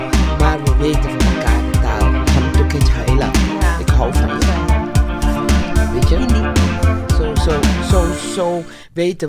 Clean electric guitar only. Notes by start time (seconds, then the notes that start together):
0.13 C3
0.27 D#3
0.40 G3
0.67 C3
0.80 D#3
0.94 C3
1.07 C3
1.20 C3
1.34 D#3
1.47 G3
1.74 C3
1.87 D#3
2.01 C3
2.14 C3
2.27 C3
2.41 D#3
2.54 G3
2.81 C3
2.94 D#3
3.08 C3
3.21 C3
3.35 C3
3.48 D#3
3.61 G3
3.88 D3
4.02 F3
4.15 D3
4.28 D3
4.42 D3
4.55 F3
4.68 A3
4.95 D3
5.09 F3
5.22 D3
5.36 D3
5.49 D3
5.62 F3
5.76 A3
6.02 D3
6.16 F3
6.29 D3
6.43 D3
6.56 D3
6.69 F3
6.83 A3
7.10 D3
7.23 F3
7.36 D3
7.50 D3
7.63 D3
7.77 F3
7.90 D3